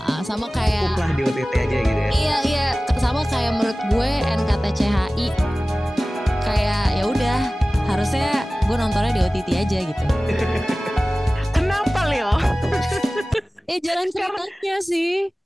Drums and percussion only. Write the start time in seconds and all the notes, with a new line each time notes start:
0.08 snare, closed hi-hat
0.37 closed hi-hat
0.67 kick, closed hi-hat
0.97 closed hi-hat
1.26 snare, closed hi-hat
1.55 kick, closed hi-hat
1.85 kick, closed hi-hat
2.14 kick, closed hi-hat
2.44 snare, closed hi-hat
2.73 closed hi-hat
2.90 kick
3.03 kick, closed hi-hat
3.32 closed hi-hat
3.62 snare, closed hi-hat
3.91 kick, closed hi-hat
4.21 closed hi-hat
4.38 closed hi-hat
4.50 kick, snare, closed hi-hat
4.80 snare, closed hi-hat
4.97 kick
5.09 closed hi-hat
5.38 kick, closed hi-hat, shaker
5.56 shaker
5.68 closed hi-hat, shaker
5.86 shaker
5.97 snare, closed hi-hat, shaker
6.15 shaker
6.26 kick, closed hi-hat, shaker
6.45 shaker
6.56 kick, closed hi-hat, shaker
6.73 closed hi-hat, shaker
6.85 kick, closed hi-hat, shaker
7.03 closed hi-hat, shaker
7.15 snare, closed hi-hat, shaker
7.33 shaker
7.44 closed hi-hat
7.61 kick, shaker
7.74 kick, closed hi-hat, shaker
7.91 shaker
8.04 closed hi-hat, shaker
8.21 shaker
8.33 snare, closed hi-hat, shaker
8.50 shaker
8.62 kick, closed hi-hat, shaker
8.80 shaker
8.92 closed hi-hat, shaker
9.09 closed hi-hat, shaker
9.21 kick, closed hi-hat, shaker
9.39 shaker
9.51 snare, closed hi-hat, shaker
9.69 shaker
9.80 closed hi-hat
9.98 shaker
10.09 kick, closed hi-hat, shaker
10.27 shaker
10.39 closed hi-hat, shaker
10.57 shaker
10.68 snare, closed hi-hat, shaker
10.85 shaker
10.97 kick, open hi-hat, shaker
11.15 shaker
11.27 kick, closed hi-hat, shaker
11.44 closed hi-hat, shaker
11.56 kick, snare, closed hi-hat, shaker
11.74 closed hi-hat, shaker
11.86 snare, closed hi-hat, shaker
12.03 shaker
12.15 closed hi-hat
12.32 kick, shaker
12.44 kick, closed hi-hat, shaker
12.62 shaker
12.74 closed hi-hat, shaker
12.92 shaker
13.03 snare, closed hi-hat, shaker
13.20 shaker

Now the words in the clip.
sama kayak Cukup lah di OTT aja gitu ya. Iya iya K- sama kayak menurut gue NKTCHI kayak ya udah harusnya gue nontonnya di OTT aja gitu. Kenapa Lil? Eh jalan ceritanya sih.